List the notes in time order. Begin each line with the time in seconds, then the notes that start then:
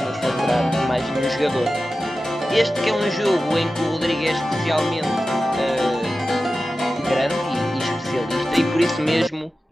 Already playing: A1 C#3 E3 A3
0.00 C#4 G4 E5
0.14 F5
0.22 C#2 C#3 E3 A3 C#4 G4 G5
0.36 A3 C#4 G4 G#5
0.47 E2 C#3 E3 A3 C#4 G4 G5
0.72 D#2 C#3 E3 A3 C#4 G4
0.97 D2 D3 F3 C4 D4 A4 E5
1.15 C5
1.23 D3 F3 C4 D4 A4
1.37 C4 D4 A4
1.48 A1 D3 F3 C4 D4 A4
1.52 D5
1.66 F5
1.74 D3 F3 C4 D4 A4
1.91 G5
1.98 D2 D3 F3 C4 D4 A4
2.03 F5
2.16 E5
2.24 D3 F3 C4 D4 A4
2.39 C4 D4 A4 D5
2.49 A1 D3 F3 C4 D4 A4
2.75 D3 F3 C4 D4 A4 D5
2.93 C5
2.99 D2 D3 F3 C4 D4 A4 E5
3.25 D3 F3 C4 D4 A4
3.39 C4 D4 A4
3.50 A1 D3 F3 C4 D4 A4
3.75 D3 F3 C4 D4 A4
4.01 D2 D3 F3 C4 D4 A4
4.26 D3 F3 C4 D4 A4
4.39 C4 D4 A4
4.51 A1 D3 F3 C4 D4 A4
4.78 D3 F3 C4 D4 A4
5.01 G1 D3 F3 A#3 D4 G4 G5
5.17 E5
5.27 D3 F3 A#3 D4 G4
5.41 A#3 D4 G4
5.52 D2 D3 F3 A#3 D4 G4 F5
5.68 G5
5.77 D3 F3 A#3 D4 G4
5.94 A5
6.02 G#1 D3 G#3 B3 F4 G#4 G#5
6.19 G5
6.28 D3 G#3 B3 F4 G#4 G5
6.41 B3 F4 G#4 F5
6.53 D2 D3 G#3 B3 F4 G#4
6.77 D3 G#3 B3 F4 G#4 E5 F5
6.96 D5
7.03 D2 D3 F3 C4 D4 A4 F5
7.30 D3 F3 C4 D4 A4
7.44 C4 D4 A4
7.53 A1 D3 F3 C4 D4 A4
7.80 D3 F3 C4 D4 A4
8.04 D2 D3 F3 C4 D4 A4
8.30 D3 F3 C4 D4 A4
8.44 C4 D4 A4
8.55 A1 D3 F3 C4 D4 A4
8.81 D3 F3 C4 D4 A4
9.05 A#1 D3 F3 A#3 D4 A4 E5
9.21 C5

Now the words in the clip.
não se lembrar de mais nenhum jogador. Este que é um jogo em que o Rodrigo é especialmente uh, grande e, e, especialista e por isso mesmo